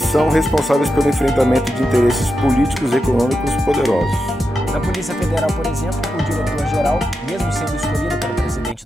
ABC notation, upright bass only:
X:1
M:4/4
L:1/16
Q:"Swing 16ths" 1/4=110
K:Eblyd
V:1 name="Upright bass" clef=bass
G,,,3 F,,, z2 G,,, z2 G,,,3 z G,,,3 | G,,,3 F,,, z2 G,,, z2 G,,,3 z G,,,3 | G,,,3 F,,, z2 G,,, z2 G,,,3 z G,,,3 | G,,,3 F,,, z2 G,,, z2 G,,,3 z D,,3 |]